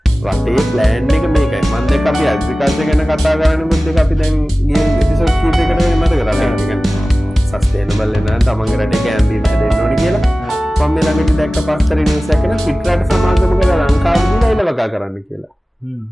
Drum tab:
HH |x-x-x-x-x-x-x-x-|x-x-x-x-x-x-x-x-|x-x-x-x-x-x-x-x-|x-x-x-x-x-x-----|
SD |----o-------o---|----o-------o---|----o-------o---|----o-----o-o---|
T2 |----------------|----------------|----------------|--------------o-|
FT |----------------|----------------|----------------|---------------o|
BD |o-----o-o-o---o-|------o---o---o-|------o-o-o---o-|------o-o-o-----|

HH |x-x-x-x-x-x-x-x-|x-x-x-x-x-x-x-x-|x-x-x-x-x-x-x-x-|
SD |----o-------o---|----o-------o---|----o-----o-o---|
T2 |----------------|----------------|----------------|
FT |----------------|----------------|----------------|
BD |o-----o-o-o---o-|------o---o---o-|------o-o-o---o-|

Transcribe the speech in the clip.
රටේ ප්ලෑන් එක මේකයි මම දැක්ක අපි ඇග්‍රිකල්චර් ගැන කතා කරන්නේ බුද්ධ එක අපි දැන් ගිය එපිසෝඩ් කීපයකට වෙන මතක රටේ කියන්නේ සස්ටේනබල් වෙන තමන්ගේ රටේ කෑම්බීම හැදෙන්න ඕනේ කියලා. මම මේ ළඟදී දැක්ක පස්තරේ නිවුස් එකක් පිටරට සමාගමකට ලංකාව දීලා එළ වගා කරන්න කියලා.